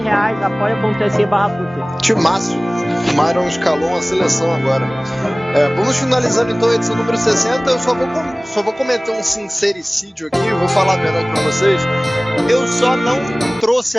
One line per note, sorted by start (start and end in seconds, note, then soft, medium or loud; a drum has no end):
0.00 0.13 G2 soft
0.00 0.11 A#3 soft
0.00 0.14 B3 medium
0.00 0.12 D4 medium
0.00 0.10 F4 soft
0.00 0.14 F4 medium
0.00 0.13 G4 medium
0.00 0.10 B4 medium
0.00 0.13 D5 medium
0.00 0.14 E5 medium
0.00 0.10 G5 soft
0.00 1.11 D6 medium
0.11 0.76 C2 medium
0.11 1.10 C3 soft
0.11 0.74 A#3 medium
0.11 0.74 D4 medium
0.11 0.75 E4 medium
0.11 1.45 E4 medium
0.11 0.75 G4 medium
0.11 1.46 G4 medium
0.11 1.13 C5 soft
0.11 1.45 C5 medium
0.11 0.75 C5 medium
0.11 1.13 E5 soft
0.11 1.13 A#5 soft
0.80 1.15 C2 medium
1.12 2.12 F1 medium
1.12 1.76 F3 medium
1.12 1.75 A3 medium
1.12 2.16 A4 medium
1.12 1.77 C5 medium
1.12 4.19 C5 soft
1.12 1.76 D#5 medium
1.12 2.16 D#5 soft
1.12 1.77 F#5 medium
1.12 2.16 D#6 medium
1.48 1.80 F5 medium
1.81 2.14 A5 medium
2.15 2.81 A#1 medium
2.15 3.15 A#2 medium
2.15 2.78 A#3 medium
2.15 4.19 A#3 medium
2.15 2.78 D4 medium
2.15 3.15 D4 medium
2.15 2.79 F4 medium
2.15 3.15 F4 medium
2.15 2.79 G4 medium
2.15 2.24 C5 medium
2.15 4.19 G5 soft
2.15 5.20 D6 medium
2.25 2.83 D5 medium
2.85 3.16 A#1 medium
3.17 4.17 F2 medium
3.17 3.80 A#3 medium
3.17 3.81 D4 medium
3.17 4.18 D4 medium
3.17 3.81 F4 soft
3.17 3.81 G4 medium
3.17 3.87 G4 medium
3.17 3.26 D#5 soft
3.27 3.85 E5 medium
3.88 4.21 A4 medium
4.20 4.85 C2 medium
4.20 5.19 C3 medium
4.20 4.83 A#3 medium
4.20 4.83 D4 medium
4.20 5.20 D4 medium
4.20 4.83 E4 medium
4.20 5.20 E4 medium
4.20 4.84 G4 medium
4.20 4.86 A4 medium
4.20 5.22 C5 medium
4.20 4.84 C5 medium
4.20 5.23 E5 soft
4.20 5.22 G5 soft
4.89 5.20 C2 medium
4.89 5.24 C5 medium
5.22 6.21 F1 medium
5.22 5.29 G3 soft
5.22 5.85 C4 medium
5.22 6.23 C4 medium
5.22 5.85 D#4 medium
5.22 6.22 D#4 medium
5.22 5.86 F4 medium
5.22 5.97 A4 medium
5.22 8.27 C5 medium
5.22 5.86 C5 medium
5.22 6.25 F5 soft
5.22 6.24 A5 soft
5.22 6.25 D#6 medium
5.28 5.88 A3 medium
6.24 6.90 A#1 medium
6.24 7.24 A#2 medium
6.24 6.87 A3 medium
6.24 7.25 A3 medium
6.24 6.88 D4 medium
6.24 7.25 D4 medium
6.24 7.25 F4 medium
6.24 6.88 A4 medium
6.24 6.33 A#4 medium
6.24 8.28 E5 soft
6.24 6.88 E5 medium
6.24 8.28 A5 soft
6.24 8.28 D6 medium
6.34 6.92 C5 medium
6.94 7.25 A#1 medium
7.27 8.26 F2 medium
7.27 7.89 A#3 medium
7.27 7.90 D4 medium
7.27 7.90 E4 medium
7.27 7.63 G4 medium
7.27 7.91 A4 medium
7.27 7.35 C#5 medium
7.36 7.94 D5 medium
7.63 8.27 A3 medium
7.63 8.27 D4 medium
7.63 8.31 F4 medium
8.30 9.63 G3 medium
8.30 9.63 A#3 medium
8.30 9.67 E4 medium
10.33 10.98 F1 loud
10.33 10.96 C4 medium
10.33 10.68 C4 medium
10.33 10.97 F4 medium
10.33 10.67 G4 medium
10.33 10.42 G4 medium
10.33 12.37 A4 medium
10.33 11.36 C5 medium
10.33 13.61 F5 medium
10.33 12.37 C6 medium
10.33 tambourine soft
10.42 11.01 A4 medium
10.68 11.33 C4 medium
10.68 11.33 F4 medium
10.68 11.33 A4 medium
10.68 tambourine medium
11.02 11.34 A1 medium
11.34 12.01 F1 medium
11.34 11.98 A3 medium
11.34 11.98 C4 medium
11.34 11.98 D#4 medium
11.34 12.36 D#4 medium
11.34 11.99 F4 medium
11.34 12.36 A4 medium
11.34 11.99 C5 medium
11.34 12.40 C5 loud
11.34 12.38 D#5 medium
11.34 tambourine medium
12.04 12.37 A1 medium
12.04 tambourine medium
12.37 13.03 A#1 medium
12.37 13.37 A#2 medium
12.37 13.61 A#3 medium
12.37 13.00 D4 medium
12.37 13.38 D4 medium
12.37 13.01 F4 medium
12.37 13.38 F4 medium
12.37 12.46 A4 medium
12.37 13.08 A#4 loud
12.37 13.61 D5 medium
12.37 13.61 D6 medium
12.37 tambourine soft
12.46 13.05 A#4 medium
12.72 tambourine medium
13.07 13.38 D2 medium
13.07 13.42 G4 medium
13.40 13.61 A#1 medium
13.40 13.61 A#3 medium
13.40 13.61 D4 medium
13.40 13.61 F4 medium
13.40 13.61 A4 loud
13.40 tambourine medium